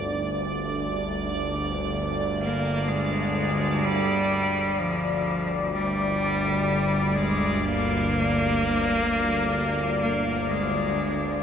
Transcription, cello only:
2.41 A#3
2.88 G#3
3.84 G3
4.78 F3
5.74 G3
7.15 G#3
7.63 A#3
10.01 A#3
10.50 G#3

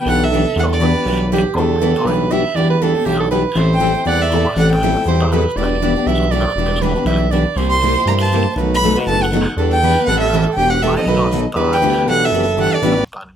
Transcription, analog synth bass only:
0.06 B1
0.56 E2
1.06 B1
1.55 E2
2.05 B1
2.55 E2
3.06 B1
3.55 A1
4.06 E2
4.56 A1
5.06 E2
5.56 E1
6.06 B1
6.56 E1
7.05 B1
7.56 C2
8.06 G2
8.56 B1
9.07 F#1
9.57 E2
10.07 A1
10.57 E1
11.06 B1
11.56 E2
11.81 D2
12.07 B1
12.31 F#1
12.56 G1
12.70 G1
12.82 A1

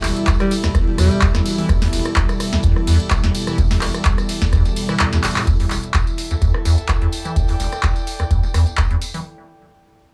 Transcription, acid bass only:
0.04 E1
0.64 E2
0.75 E2
0.87 E1
0.98 E2
1.22 E2
1.35 E2
1.58 E3
1.69 E2
1.82 E2
1.93 E1
2.53 E2
2.64 E2
2.76 E1
2.87 E2
3.11 E2
3.24 E2
3.47 E3
3.58 E2
3.71 E2
3.82 E1
4.42 E2
4.53 E2
4.65 E1
4.89 E3
5.00 E2
5.13 E2
5.24 E1
5.36 A2
5.47 E2
5.60 E2
5.71 E1
6.31 E2
6.42 E2
6.54 E1
6.65 E2
6.89 E2
7.02 E2
7.25 E3
7.36 E2
7.49 E2
7.60 E1
8.20 E2
8.31 E2
8.43 E1
8.54 E2
8.78 E2
8.91 E2
9.14 E3

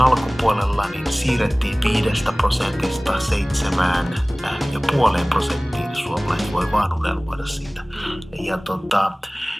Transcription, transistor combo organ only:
0.07 B2
0.17 A#2
0.84 F3
0.96 D#3
1.28 B3
1.40 D#3
1.62 B2
1.85 B2
1.95 A#2
2.62 F3
2.73 D#3
3.06 B3
3.18 D#3
3.41 C#3
3.62 C#3
3.73 B2
4.39 F3
4.50 F3
4.83 C#4
4.95 F3
5.18 C#3
5.40 C#3
5.51 B2
6.17 F3
6.29 F3
6.61 C#4
6.73 F3
6.95 D#3
7.17 D#3
7.28 C#3
7.95 G#3
8.06 F#3
8.39 D#4
8.51 F#3
8.73 D#3

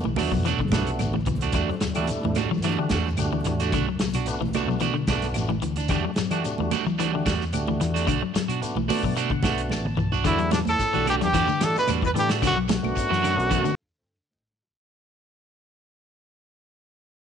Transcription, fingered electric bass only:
0.05 B1
0.31 B2
0.72 B1
1.00 A1
1.27 B1
1.54 E2
1.82 muted fingered electric bass stroke
1.97 E3
2.24 E2
2.51 E3
2.90 E2
3.18 D2
3.46 E2
3.72 B1
4.00 muted fingered electric bass stroke
4.14 B2
4.40 B1
4.67 B2
5.08 B1
5.35 A1
5.62 D2
5.89 E2
6.18 muted fingered electric bass stroke
6.31 E3
6.59 E2
6.86 E3
7.26 E2
7.53 D2
7.81 E2
8.07 B1
8.36 muted fingered electric bass stroke
8.48 B2
8.75 B1
9.04 B2
9.43 B1
9.71 A1
9.97 B1
10.25 E2
10.67 E2
10.95 B1
11.24 E2
11.63 E3
11.77 muted fingered electric bass stroke
11.89 E2
12.15 A2
12.42 B1
12.83 B1
13.11 F#2
13.37 B1

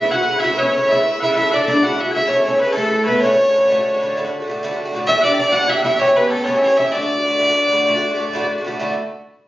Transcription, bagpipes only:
Already playing: E5
0.11 F#5 G#5
0.38 G#5
0.43 E5
0.58 C#5 F#5
0.92 E5
1.20 E5 F#5
1.32 F#5
1.37 E5
1.51 D5 F#5
1.65 D5 E5
1.84 F#5
2.11 G#5
2.16 E5
2.30 C#5
2.55 C#5 E5
2.61 B4
2.72 A4 C#5
3.04 C#5
3.08 B4
3.23 C#5
5.08 E5
5.21 F#5
5.25 D5
5.35 D5 E5
5.55 F#5
5.68 E5 G#5
5.83 F#5
5.87 E5
6.02 C#5
6.18 B4
6.27 A4 C#5
6.46 C#5
6.58 E5
6.63 C#5
6.79 E5
6.94 D5

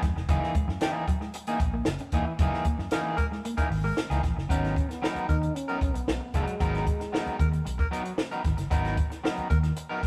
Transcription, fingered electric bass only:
0.03 F2
0.16 F1
0.29 F#1
0.55 muted fingered electric bass stroke
0.68 F#2
1.60 A#1
1.86 F#1
2.13 E1
2.39 F#1
2.65 muted fingered electric bass stroke
2.78 F#2
3.70 G#1
4.10 C#2
4.24 A#1
4.36 F#1
4.50 G#1
5.15 muted fingered electric bass stroke
5.29 D#2
5.81 B1
6.08 B1
6.34 F#1
6.60 G#1
7.26 muted fingered electric bass stroke
7.40 D#2
7.66 B1
8.45 G#1
8.58 F#1
8.71 G#1
9.38 muted fingered electric bass stroke
9.51 D#2
10.03 B1

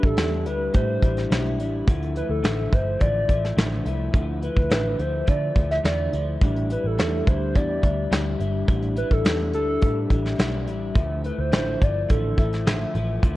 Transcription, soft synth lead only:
0.05 A4
0.46 B4
0.74 C5
2.17 B4
2.30 A4
2.73 C5
3.01 D5
4.43 B4
5.00 C5
5.29 D5
5.71 E5
5.86 D5
6.72 B4
6.86 A4
7.28 C5
7.55 D5
8.98 B4
9.12 A4
9.54 A4
11.25 B4
11.40 C5
11.82 D5
12.10 A4

